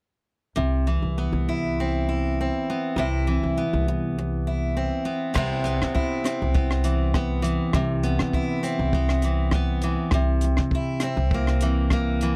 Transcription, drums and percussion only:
0, 0, Header, 1, 2, 480
1, 0, Start_track
1, 0, Key_signature, 0, "major"
1, 0, Tempo, 597015
1, 457, Time_signature, 4, 2, 24, 8
1, 9936, End_track
2, 0, Start_track
2, 0, Title_t, "Drums"
2, 4306, Note_on_c, 9, 37, 71
2, 4306, Note_on_c, 9, 49, 76
2, 4308, Note_on_c, 9, 36, 87
2, 4386, Note_off_c, 9, 37, 0
2, 4386, Note_off_c, 9, 49, 0
2, 4389, Note_off_c, 9, 36, 0
2, 4546, Note_on_c, 9, 42, 48
2, 4627, Note_off_c, 9, 42, 0
2, 4677, Note_on_c, 9, 37, 60
2, 4758, Note_off_c, 9, 37, 0
2, 4788, Note_on_c, 9, 36, 59
2, 4868, Note_off_c, 9, 36, 0
2, 5029, Note_on_c, 9, 37, 60
2, 5029, Note_on_c, 9, 42, 49
2, 5109, Note_off_c, 9, 37, 0
2, 5109, Note_off_c, 9, 42, 0
2, 5267, Note_on_c, 9, 36, 86
2, 5348, Note_off_c, 9, 36, 0
2, 5392, Note_on_c, 9, 37, 64
2, 5473, Note_off_c, 9, 37, 0
2, 5499, Note_on_c, 9, 42, 50
2, 5579, Note_off_c, 9, 42, 0
2, 5742, Note_on_c, 9, 37, 63
2, 5743, Note_on_c, 9, 36, 68
2, 5823, Note_off_c, 9, 37, 0
2, 5824, Note_off_c, 9, 36, 0
2, 5984, Note_on_c, 9, 42, 50
2, 6065, Note_off_c, 9, 42, 0
2, 6217, Note_on_c, 9, 37, 70
2, 6222, Note_on_c, 9, 36, 82
2, 6298, Note_off_c, 9, 37, 0
2, 6302, Note_off_c, 9, 36, 0
2, 6461, Note_on_c, 9, 42, 44
2, 6541, Note_off_c, 9, 42, 0
2, 6587, Note_on_c, 9, 37, 67
2, 6667, Note_off_c, 9, 37, 0
2, 6701, Note_on_c, 9, 36, 58
2, 6781, Note_off_c, 9, 36, 0
2, 6945, Note_on_c, 9, 42, 42
2, 7025, Note_off_c, 9, 42, 0
2, 7180, Note_on_c, 9, 36, 77
2, 7260, Note_off_c, 9, 36, 0
2, 7308, Note_on_c, 9, 37, 67
2, 7389, Note_off_c, 9, 37, 0
2, 7414, Note_on_c, 9, 42, 45
2, 7495, Note_off_c, 9, 42, 0
2, 7649, Note_on_c, 9, 37, 66
2, 7655, Note_on_c, 9, 36, 62
2, 7729, Note_off_c, 9, 37, 0
2, 7736, Note_off_c, 9, 36, 0
2, 7892, Note_on_c, 9, 42, 49
2, 7973, Note_off_c, 9, 42, 0
2, 8129, Note_on_c, 9, 37, 66
2, 8134, Note_on_c, 9, 36, 83
2, 8209, Note_off_c, 9, 37, 0
2, 8214, Note_off_c, 9, 36, 0
2, 8370, Note_on_c, 9, 42, 46
2, 8451, Note_off_c, 9, 42, 0
2, 8497, Note_on_c, 9, 37, 61
2, 8578, Note_off_c, 9, 37, 0
2, 8613, Note_on_c, 9, 36, 65
2, 8693, Note_off_c, 9, 36, 0
2, 8844, Note_on_c, 9, 37, 61
2, 8844, Note_on_c, 9, 42, 45
2, 8924, Note_off_c, 9, 37, 0
2, 8924, Note_off_c, 9, 42, 0
2, 9094, Note_on_c, 9, 36, 84
2, 9174, Note_off_c, 9, 36, 0
2, 9224, Note_on_c, 9, 37, 62
2, 9305, Note_off_c, 9, 37, 0
2, 9332, Note_on_c, 9, 42, 49
2, 9412, Note_off_c, 9, 42, 0
2, 9570, Note_on_c, 9, 37, 65
2, 9574, Note_on_c, 9, 36, 64
2, 9651, Note_off_c, 9, 37, 0
2, 9654, Note_off_c, 9, 36, 0
2, 9816, Note_on_c, 9, 42, 50
2, 9897, Note_off_c, 9, 42, 0
2, 9936, End_track
0, 0, End_of_file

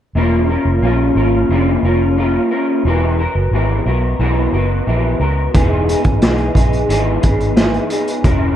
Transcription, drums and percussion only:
0, 0, Header, 1, 2, 480
1, 0, Start_track
1, 0, Tempo, 674233
1, 110, Time_signature, 4, 2, 24, 8
1, 6092, End_track
2, 0, Start_track
2, 0, Title_t, "Drums"
2, 3947, Note_on_c, 9, 42, 80
2, 3948, Note_on_c, 9, 36, 91
2, 4018, Note_off_c, 9, 42, 0
2, 4019, Note_off_c, 9, 36, 0
2, 4192, Note_on_c, 9, 42, 66
2, 4263, Note_off_c, 9, 42, 0
2, 4301, Note_on_c, 9, 42, 44
2, 4307, Note_on_c, 9, 36, 87
2, 4372, Note_off_c, 9, 42, 0
2, 4378, Note_off_c, 9, 36, 0
2, 4426, Note_on_c, 9, 42, 87
2, 4430, Note_on_c, 9, 38, 94
2, 4497, Note_off_c, 9, 42, 0
2, 4501, Note_off_c, 9, 38, 0
2, 4540, Note_on_c, 9, 42, 30
2, 4611, Note_off_c, 9, 42, 0
2, 4664, Note_on_c, 9, 36, 64
2, 4672, Note_on_c, 9, 42, 69
2, 4735, Note_off_c, 9, 36, 0
2, 4743, Note_off_c, 9, 42, 0
2, 4790, Note_on_c, 9, 42, 35
2, 4861, Note_off_c, 9, 42, 0
2, 4912, Note_on_c, 9, 42, 68
2, 4983, Note_off_c, 9, 42, 0
2, 5146, Note_on_c, 9, 42, 74
2, 5152, Note_on_c, 9, 36, 82
2, 5217, Note_off_c, 9, 42, 0
2, 5223, Note_off_c, 9, 36, 0
2, 5270, Note_on_c, 9, 42, 40
2, 5341, Note_off_c, 9, 42, 0
2, 5387, Note_on_c, 9, 38, 85
2, 5387, Note_on_c, 9, 42, 74
2, 5458, Note_off_c, 9, 38, 0
2, 5459, Note_off_c, 9, 42, 0
2, 5510, Note_on_c, 9, 42, 27
2, 5581, Note_off_c, 9, 42, 0
2, 5623, Note_on_c, 9, 42, 78
2, 5695, Note_off_c, 9, 42, 0
2, 5748, Note_on_c, 9, 42, 48
2, 5819, Note_off_c, 9, 42, 0
2, 5868, Note_on_c, 9, 42, 73
2, 5869, Note_on_c, 9, 36, 89
2, 5940, Note_off_c, 9, 36, 0
2, 5940, Note_off_c, 9, 42, 0
2, 6092, End_track
0, 0, End_of_file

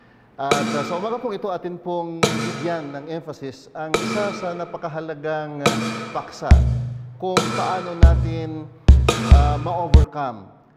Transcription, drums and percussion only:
0, 0, Header, 1, 2, 480
1, 0, Start_track
1, 0, Tempo, 857143
1, 1726, Time_signature, 4, 2, 24, 8
1, 5624, End_track
2, 0, Start_track
2, 0, Title_t, "Drums"
2, 288, Note_on_c, 9, 37, 101
2, 344, Note_off_c, 9, 37, 0
2, 1248, Note_on_c, 9, 37, 92
2, 1304, Note_off_c, 9, 37, 0
2, 2207, Note_on_c, 9, 37, 107
2, 2263, Note_off_c, 9, 37, 0
2, 3168, Note_on_c, 9, 37, 96
2, 3224, Note_off_c, 9, 37, 0
2, 3645, Note_on_c, 9, 36, 95
2, 3701, Note_off_c, 9, 36, 0
2, 4126, Note_on_c, 9, 37, 113
2, 4182, Note_off_c, 9, 37, 0
2, 4495, Note_on_c, 9, 36, 83
2, 4551, Note_off_c, 9, 36, 0
2, 4975, Note_on_c, 9, 36, 79
2, 5031, Note_off_c, 9, 36, 0
2, 5088, Note_on_c, 9, 37, 89
2, 5144, Note_off_c, 9, 37, 0
2, 5215, Note_on_c, 9, 36, 84
2, 5271, Note_off_c, 9, 36, 0
2, 5566, Note_on_c, 9, 36, 97
2, 5622, Note_off_c, 9, 36, 0
2, 5624, End_track
0, 0, End_of_file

